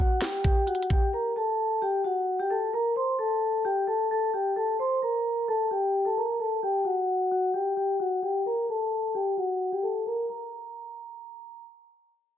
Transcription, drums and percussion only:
0.21 snare loud
0.21 closed hi-hat medium
0.44 kick medium
0.44 closed hi-hat medium
0.67 closed hi-hat soft
0.75 closed hi-hat medium
0.83 closed hi-hat medium
0.90 kick medium
0.90 closed hi-hat medium

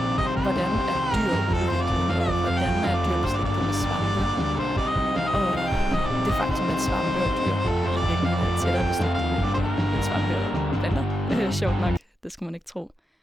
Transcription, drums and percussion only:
0.18 kick loud
0.18 crash medium
0.37 kick medium
0.37 crash medium
0.56 snare loud
0.56 crash medium
0.75 kick medium
0.75 snare soft
0.75 crash medium
0.94 crash medium
1.12 kick loud
1.12 crash medium
1.31 snare loud
1.31 crash medium
1.50 kick loud
1.50 crash medium
1.61 snare soft
1.70 crash medium
1.90 kick medium
1.90 crash medium
2.08 snare loud
2.08 crash loud
2.28 kick medium
2.28 snare soft
2.28 crash medium
2.47 crash medium
2.65 kick loud
2.65 crash medium
2.83 snare loud
2.83 crash medium
3.04 crash medium
3.24 kick loud
3.24 crash medium
3.42 kick medium
3.42 crash medium
3.61 snare loud
3.61 crash medium
3.80 kick medium
3.80 crash medium
3.98 crash medium
4.18 kick loud
4.18 crash medium
4.37 snare loud
4.37 crash medium
4.57 crash medium
4.68 snare soft
4.76 kick loud
4.76 crash medium
4.95 kick medium
4.95 crash medium
5.15 snare loud
5.15 crash medium
5.33 kick medium
5.33 snare soft
5.33 crash medium
5.53 crash medium
5.72 kick loud
5.72 crash medium
5.91 snare loud
5.91 crash medium
6.10 crash medium
6.30 kick loud
6.30 crash medium
6.48 kick medium
6.48 crash medium
6.68 snare loud
6.68 crash medium
6.88 kick medium
6.88 crash medium
7.07 crash medium
7.26 kick loud
7.26 crash medium
7.45 snare loud
7.45 crash medium
7.65 kick loud
7.65 crash loud
7.84 crash medium
8.03 kick medium
8.03 crash medium
8.22 snare loud
8.22 crash medium
8.42 kick medium
8.42 snare soft
8.42 crash medium
8.61 crash medium
8.80 kick loud
8.80 crash medium
8.99 snare loud
8.99 crash medium
9.19 crash medium
9.38 kick loud
9.38 crash medium
9.58 kick medium
9.58 crash medium
9.77 snare loud
9.77 crash medium
9.96 kick medium
9.96 crash medium
10.17 snare medium
10.54 snare loud
10.72 snare medium
10.91 kick loud
10.91 crash medium
11.10 crash medium
11.29 snare loud
11.29 crash medium
11.49 crash medium
11.67 kick medium
11.67 crash medium
11.78 snare soft
11.86 kick medium
11.86 crash medium

